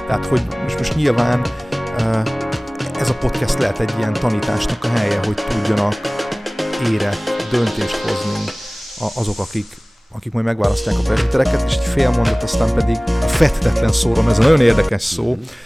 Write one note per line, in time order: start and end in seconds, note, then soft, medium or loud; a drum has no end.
0.00 1.95 F#3 medium
0.00 0.36 A#3 loud
0.00 0.36 C#4 medium
0.00 6.28 C#4 medium
0.00 0.36 F#4 medium
0.00 1.95 A#4 medium
0.00 0.36 C#5 loud
0.10 0.52 F#1 medium
0.10 0.19 C#4 medium
0.24 0.32 F#4 medium
0.24 closed hi-hat medium
0.37 0.46 C#4 medium
0.37 kick loud
0.37 snare medium
0.37 closed hi-hat medium
0.51 0.93 A#3 loud
0.51 0.59 A#3 medium
0.51 0.93 C#4 medium
0.51 0.93 F#4 medium
0.51 0.93 C#5 loud
0.51 closed hi-hat medium
0.64 1.06 F#1 medium
0.78 0.86 A#3 medium
0.78 closed hi-hat medium
0.91 kick loud
0.91 snare medium
0.91 closed hi-hat medium
1.05 1.58 A#3 loud
1.05 1.13 A#3 medium
1.05 1.58 C#4 medium
1.05 1.58 F#4 medium
1.05 1.58 C#5 loud
1.05 closed hi-hat medium
1.18 1.29 F#1 medium
1.18 1.27 C#4 medium
1.18 snare medium
1.32 1.64 F#1 loud
1.32 closed hi-hat medium
1.45 kick loud
1.45 snare medium
1.45 closed hi-hat medium
1.60 1.67 A#3 medium
1.60 closed hi-hat medium
1.72 2.15 F#1 medium
1.72 1.99 A#3 medium
1.72 1.99 C#4 medium
1.72 1.99 F#4 medium
1.72 1.99 C#5 loud
1.72 snare medium
1.87 1.94 A#3 medium
1.87 closed hi-hat soft
1.99 2.08 F3 medium
1.99 6.28 F3 medium
1.99 kick loud
1.99 snare medium
1.99 closed hi-hat medium
1.99 riser medium
2.14 2.21 C#4 medium
2.14 closed hi-hat medium
2.26 2.69 F1 medium
2.26 2.79 G#3 medium
2.26 2.79 D#4 medium
2.26 2.35 D#4 medium
2.26 2.79 F4 medium
2.26 2.79 C#5 loud
2.26 snare medium
2.41 2.48 F4 medium
2.41 closed hi-hat medium
2.53 2.62 D#4 medium
2.53 kick loud
2.53 snare medium
2.53 clap medium
2.53 closed hi-hat medium
2.67 2.75 C#4 medium
2.67 closed hi-hat medium
2.80 3.23 F1 medium
2.80 snare medium
2.80 clap medium
2.94 3.36 G#3 loud
2.94 3.02 C#4 medium
2.94 3.36 D#4 medium
2.94 3.36 F4 medium
2.94 3.36 C#5 loud
2.94 closed hi-hat medium
3.07 kick loud
3.07 snare medium
3.07 closed hi-hat medium
3.21 3.29 C#4 medium
3.21 closed hi-hat medium
3.34 3.46 F1 medium
3.34 3.43 D#4 medium
3.34 snare medium
3.49 3.80 F1 loud
3.49 4.01 G#3 loud
3.49 4.01 D#4 medium
3.49 4.01 F4 medium
3.49 4.01 C#5 loud
3.49 closed hi-hat medium
3.61 kick loud
3.61 snare loud
3.61 clap medium
3.61 closed hi-hat medium
3.76 3.83 C#4 medium
3.76 closed hi-hat medium
3.89 4.31 F1 medium
3.89 snare loud
4.03 4.10 C#4 medium
4.03 closed hi-hat soft
4.15 4.24 F3 loud
4.15 4.68 G#3 loud
4.15 4.68 D#4 medium
4.15 4.68 F4 medium
4.15 4.68 C#5 loud
4.15 kick loud
4.15 snare loud
4.15 closed hi-hat medium
4.15 shaker medium
4.30 4.37 C#4 medium
4.30 closed hi-hat medium
4.30 shaker medium
4.43 4.85 F1 medium
4.43 4.51 D#4 medium
4.43 snare loud
4.43 open hi-hat medium
4.43 shaker medium
4.57 4.64 F4 medium
4.57 closed hi-hat medium
4.57 shaker medium
4.69 4.78 D#4 medium
4.69 kick loud
4.69 snare loud
4.69 clap medium
4.69 closed hi-hat medium
4.69 shaker medium
4.84 5.25 G#3 loud
4.84 4.92 C#4 medium
4.84 5.25 D#4 medium
4.84 5.25 F4 medium
4.84 5.25 C#5 loud
4.84 snare loud
4.84 closed hi-hat medium
4.84 shaker medium
4.97 5.39 F1 medium
4.97 snare loud
4.97 clap medium
4.97 open hi-hat medium
4.97 shaker medium
5.11 5.19 C#4 medium
5.11 snare loud
5.11 closed hi-hat medium
5.11 shaker medium
5.24 kick loud
5.24 snare loud
5.24 closed hi-hat medium
5.24 shaker medium
5.38 5.90 G#3 loud
5.38 5.46 C#4 medium
5.38 5.90 D#4 medium
5.38 5.91 F4 medium
5.38 5.91 C#5 loud
5.38 snare loud
5.38 closed hi-hat medium
5.38 shaker medium
5.50 5.62 F1 medium
5.50 5.59 D#4 medium
5.50 snare loud
5.50 open hi-hat medium
5.50 shaker medium
5.65 5.96 F1 loud
5.65 snare loud
5.65 closed hi-hat medium
5.65 shaker medium
5.78 kick loud
5.78 snare loud
5.78 clap medium
5.78 closed hi-hat medium
5.78 shaker medium
5.92 6.00 C#4 medium
5.92 snare loud
5.92 closed hi-hat medium
5.92 shaker medium
6.04 6.47 F1 medium
6.04 6.32 G#3 medium
6.04 6.32 D#4 medium
6.04 6.32 F4 medium
6.04 6.32 C#5 loud
6.04 snare loud
6.04 open hi-hat medium
6.04 shaker soft
6.19 6.27 C#4 medium
6.19 snare loud
6.19 closed hi-hat soft
6.19 shaker medium
6.32 6.40 G#3 loud
6.32 8.46 G#3 medium
6.32 8.46 C4 medium
6.32 kick loud
6.32 snare loud
6.32 closed hi-hat medium
6.32 shaker medium
6.46 6.54 C4 medium
6.46 snare loud
6.46 closed hi-hat medium
6.46 shaker medium
6.59 7.01 G#1 medium
6.59 7.11 G#3 loud
6.59 7.11 C4 medium
6.59 6.67 D#4 medium
6.59 7.12 D#4 medium
6.59 7.12 C5 loud
6.59 snare loud
6.59 open hi-hat medium
6.59 shaker medium
6.73 6.81 G#4 medium
6.73 snare loud
6.73 closed hi-hat medium
6.73 shaker medium
6.86 6.94 D#4 medium
6.86 kick loud
6.86 snare loud
6.86 clap medium
6.86 closed hi-hat medium
6.86 shaker medium
7.00 7.08 C4 medium
7.00 snare loud
7.00 closed hi-hat medium
7.00 shaker medium
7.13 7.55 G#1 medium
7.13 snare loud
7.13 clap medium
7.13 open hi-hat medium
7.13 shaker medium
7.27 7.68 G#3 loud
7.27 7.35 C4 medium
7.27 7.69 C4 medium
7.27 7.69 D#4 loud
7.27 7.69 C5 loud
7.27 snare loud
7.27 closed hi-hat medium
7.27 shaker medium
7.40 kick loud
7.40 snare loud
7.40 closed hi-hat medium
7.40 shaker medium
7.54 7.62 C4 medium
7.54 snare loud
7.54 closed hi-hat medium
7.54 shaker medium
7.67 7.78 G#1 medium
7.67 7.75 D#4 medium
7.67 snare loud
7.67 open hi-hat medium
7.67 shaker medium
7.81 8.12 G#1 loud
7.81 8.34 G#3 loud
7.81 8.34 C4 medium
7.81 8.34 D#4 medium
7.81 8.34 C5 loud
7.81 snare loud
7.81 closed hi-hat medium
7.81 shaker medium
7.94 snare loud
7.94 clap medium
7.94 closed hi-hat medium
7.94 shaker medium
8.08 8.16 C4 medium
8.08 snare loud
8.08 closed hi-hat medium
8.08 shaker medium
8.21 8.42 G#1 medium
8.21 open hi-hat medium
8.21 shaker medium
8.35 8.43 C4 medium
8.35 closed hi-hat soft
8.35 shaker medium
8.48 kick loud
8.48 snare medium
10.64 14.66 A#3 medium
10.64 14.89 C#4 medium
10.64 14.66 F4 medium
10.64 10.87 A#4 loud
10.64 kick loud
10.64 closed hi-hat medium
10.64 crash loud
10.64 shaker medium
10.79 closed hi-hat medium
10.79 shaker medium
10.91 11.34 A#1 loud
10.91 11.14 A#4 medium
10.91 open hi-hat medium
10.91 shaker medium
11.05 11.36 C#4 medium
11.05 11.36 F4 medium
11.05 11.37 A#4 medium
11.05 closed hi-hat medium
11.05 shaker medium
11.18 11.41 A#4 medium
11.18 kick loud
11.18 snare loud
11.18 clap loud
11.18 clap medium
11.18 closed hi-hat medium
11.18 shaker medium
11.32 closed hi-hat medium
11.32 shaker medium
11.45 11.78 A#1 loud
11.45 11.88 C#4 medium
11.45 11.88 F4 medium
11.45 11.88 A#4 loud
11.45 11.57 D#5 medium
11.45 open hi-hat medium
11.45 shaker medium
11.59 closed hi-hat medium
11.59 shaker medium
11.72 11.95 C#5 medium
11.72 kick loud
11.72 closed hi-hat medium
11.72 shaker medium
11.86 11.97 A#1 medium
11.86 closed hi-hat medium
11.86 shaker medium
11.99 12.42 A#1 loud
11.99 12.31 C#4 medium
11.99 12.31 F4 medium
11.99 12.31 C5 medium
11.99 12.11 F5 medium
11.99 open hi-hat medium
11.99 shaker medium
12.14 closed hi-hat medium
12.14 shaker medium
12.26 12.39 D#5 medium
12.26 kick loud
12.26 snare medium
12.26 clap medium
12.26 clap loud
12.26 closed hi-hat medium
12.26 shaker medium
12.41 12.93 C#4 medium
12.41 12.93 F4 medium
12.41 12.93 A#4 medium
12.41 closed hi-hat medium
12.41 shaker medium
12.53 12.96 A#1 medium
12.53 12.65 C#5 medium
12.53 open hi-hat medium
12.53 shaker medium
12.68 closed hi-hat soft
12.68 shaker medium
12.80 12.93 F5 loud
12.80 kick loud
12.80 closed hi-hat medium
12.80 shaker medium
12.95 closed hi-hat medium
12.95 shaker medium
13.07 13.50 A#1 loud
13.07 13.19 C#4 medium
13.07 13.19 F4 medium
13.07 13.19 A#4 medium
13.07 open hi-hat medium
13.07 shaker medium
13.22 13.95 C#4 medium
13.22 13.95 F4 medium
13.22 13.95 A#4 medium
13.22 13.33 D#5 medium
13.22 closed hi-hat medium
13.22 shaker medium
13.34 13.47 C#5 medium
13.34 kick loud
13.34 snare medium
13.34 clap medium
13.34 clap loud
13.34 closed hi-hat medium
13.34 shaker medium
13.49 closed hi-hat medium
13.49 shaker medium
13.62 13.94 A#1 loud
13.62 open hi-hat medium
13.62 shaker medium
13.76 13.87 C#5 medium
13.76 closed hi-hat medium
13.76 shaker medium
13.89 14.01 A#4 medium
13.89 kick loud
13.89 closed hi-hat medium
13.89 shaker medium
14.03 14.13 A#1 medium
14.03 closed hi-hat medium
14.03 shaker medium
14.15 14.58 A#1 loud
14.15 14.68 C#4 medium
14.15 14.70 F4 medium
14.15 14.69 A#4 loud
14.15 open hi-hat medium
14.15 shaker medium
14.30 14.41 D#5 medium
14.30 closed hi-hat medium
14.30 shaker medium
14.43 14.55 C#5 medium
14.43 kick loud
14.43 snare medium
14.43 clap medium
14.43 clap loud
14.43 closed hi-hat medium
14.43 shaker medium
14.57 closed hi-hat medium
14.57 shaker medium
14.70 14.89 F#1 medium
14.70 14.89 F#3 medium
14.70 14.89 C#4 medium
14.70 14.89 F#4 medium
14.70 14.89 A#4 loud
14.70 14.89 A#4 medium
14.70 14.82 D#5 medium
14.70 open hi-hat medium
14.70 shaker medium
14.84 closed hi-hat soft
14.84 shaker medium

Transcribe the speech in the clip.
Tehát, hogy most, most nyilván ez a podcast lehet egy ilyen tanításnak a helye, hogy tudjanak érett döntést hozni azok, akik, akik majd megválasztják a presbitereket, és egy fél mondat aztán pedig a fethetetlen szórom, ez a nagyon érdekes szó, mm-hmm.